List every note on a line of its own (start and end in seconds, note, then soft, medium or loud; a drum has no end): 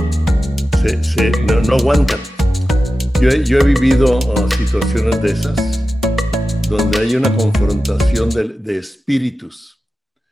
0.00 0.27 D#2 loud
0.12 shaker medium
0.27 0.64 C#2 loud
0.27 0.40 F#3 medium
0.27 0.40 C#4 medium
0.27 0.40 A#4 loud
0.27 kick loud
0.27 shaker medium
0.43 shaker soft
0.58 closed hi-hat medium
0.58 shaker medium
0.73 1.10 D#2 medium
0.73 0.85 F#3 medium
0.73 0.85 C#4 medium
0.73 0.86 A#4 medium
0.73 kick medium
0.73 shaker medium
0.88 shaker medium
1.03 shaker medium
1.18 1.43 C#2 medium
1.18 1.31 F#3 medium
1.18 1.31 C#4 medium
1.18 1.31 A#4 medium
1.18 closed hi-hat medium
1.18 shaker soft
1.34 cross-stick medium
1.34 shaker medium
1.48 1.86 C#2 loud
1.48 1.90 F#3 medium
1.48 1.91 C#4 medium
1.48 1.91 A#4 loud
1.48 kick medium
1.48 shaker medium
1.64 shaker medium
1.79 closed hi-hat medium
1.79 shaker medium
1.94 2.07 B1 medium
1.94 2.06 F#3 medium
1.94 2.06 C#4 medium
1.94 2.07 A#4 medium
1.94 kick medium
1.94 shaker medium
2.09 cross-stick medium
2.09 clap medium
2.09 shaker medium
2.24 shaker soft
2.39 2.64 F#2 medium
2.39 2.52 F#3 medium
2.39 2.52 C#4 medium
2.39 2.52 A#4 medium
2.39 kick loud
2.39 closed hi-hat medium
2.39 shaker medium
2.55 shaker medium
2.69 3.07 B1 loud
2.69 2.82 F#3 loud
2.69 2.82 D#4 medium
2.69 2.82 B4 loud
2.69 kick loud
2.69 shaker medium
2.85 shaker soft
3.00 closed hi-hat medium
3.00 shaker medium
3.15 3.52 B1 medium
3.15 3.28 F#3 medium
3.15 3.28 D#4 medium
3.15 3.28 B4 medium
3.15 kick medium
3.15 shaker medium
3.31 shaker medium
3.46 shaker medium
3.60 3.85 A#1 medium
3.60 3.73 F#3 medium
3.60 3.73 D#4 medium
3.60 3.73 B4 medium
3.60 kick medium
3.60 cross-stick medium
3.60 closed hi-hat medium
3.60 shaker soft
3.76 cross-stick medium
3.76 shaker medium
3.91 4.28 B1 loud
3.91 4.33 F#3 loud
3.91 4.33 D#4 medium
3.91 4.33 B4 loud
3.91 kick loud
3.91 shaker medium
4.06 shaker medium
4.21 closed hi-hat medium
4.21 shaker medium
4.36 4.73 B1 medium
4.36 4.49 F#3 medium
4.36 4.49 D#4 medium
4.36 4.49 B4 medium
4.36 shaker medium
4.52 cross-stick medium
4.52 clap medium
4.52 shaker medium
4.67 shaker soft
4.81 5.07 C#2 medium
4.81 4.94 F#3 medium
4.81 4.94 D#4 medium
4.81 4.94 B4 medium
4.81 cross-stick loud
4.81 closed hi-hat medium
4.81 shaker medium
4.97 shaker medium
5.12 5.58 A1 loud
5.12 5.25 A3 medium
5.12 5.25 E4 medium
5.12 5.25 C#5 loud
5.12 shaker medium
5.27 shaker soft
5.43 closed hi-hat medium
5.43 shaker medium
5.57 5.95 B1 medium
5.57 5.70 A3 medium
5.57 5.70 E4 medium
5.57 5.70 C#5 medium
5.57 shaker medium
5.73 shaker medium
5.88 shaker medium
6.03 6.28 A1 medium
6.03 6.16 A3 medium
6.03 6.16 E4 medium
6.03 6.16 C#5 medium
6.03 closed hi-hat medium
6.03 shaker soft
6.18 cross-stick loud
6.18 shaker medium
6.33 6.70 A1 loud
6.33 6.75 A3 loud
6.33 6.75 E4 medium
6.33 6.76 C#5 loud
6.33 shaker medium
6.49 shaker medium
6.64 closed hi-hat medium
6.64 shaker medium
6.79 6.91 A1 medium
6.79 6.91 A3 medium
6.79 6.91 E4 medium
6.79 6.92 C#5 medium
6.79 shaker medium
6.94 cross-stick medium
6.94 clap medium
6.94 shaker medium
7.09 shaker soft
7.24 7.49 G#2 loud
7.24 7.37 A3 medium
7.24 7.37 E4 medium
7.24 7.37 C#5 medium
7.24 closed hi-hat medium
7.24 shaker medium
7.39 shaker medium
7.55 8.27 C#2 loud
7.55 7.67 G#3 medium
7.55 7.67 F4 medium
7.55 7.67 C#5 loud
7.55 kick loud
7.55 shaker medium
7.70 shaker soft
7.85 closed hi-hat medium
7.85 shaker medium
8.00 8.41 G#3 medium
8.00 8.41 F4 medium
8.00 8.41 C#5 medium
8.00 kick medium
8.00 shaker medium
8.16 shaker medium
8.31 shaker medium